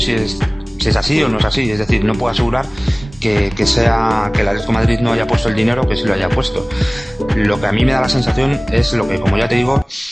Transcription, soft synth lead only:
3.86 4.12 A4 loud
4.11 4.61 B4 loud
4.60 5.35 E5 loud
5.34 5.52 D5 loud
5.52 5.60 C#5 medium
5.58 7.55 B4 loud
7.80 8.20 D5 loud
8.18 8.53 F#5 loud
8.53 8.79 E5 loud
8.78 9.29 D5 loud
9.27 9.51 E5 loud
9.52 9.82 F#5 loud

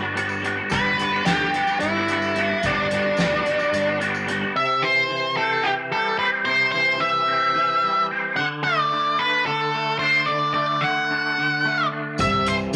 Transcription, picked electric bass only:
0.00 0.60 G1 medium
0.72 1.19 G1 medium
1.27 1.50 D2 medium
1.82 2.52 G1 medium
2.64 3.10 G1 loud
3.18 3.41 D2 medium
3.72 4.43 G1 medium
12.20 12.66 C2 medium

